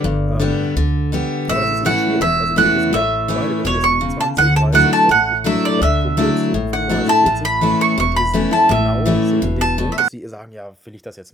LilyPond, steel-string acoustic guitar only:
\new Staff \with { instrumentName = "Steel-string acoustic guitar" } { \time 4/4 \key a \mixolydian \tempo 4 = 166 << { r4 <d g b g'>4 r4 <d g b g'>4 | r4 <e a cis' e'>4 r4 <e a cis' e'>4 | r4 <e a cis' e'>4 r2 | r4 <fis a d' e'>4 r4 <fis a d' e'>4 |
r4 <fis a d' e'>4 r4 <fis a d' e'>8 <d' e'>8 | r4 <e a cis' e'>4 r4 <e a cis' e'>8 <cis' e'>8 | r4 <e a cis' e'>4 r2 | } \\ { g,2 d2 | a,2 e,2 | a,2 b,4 cis4 | d2 a,2 |
d2 a,2 | a,2 e,2 | a,2 b,4 a,4 | } >> }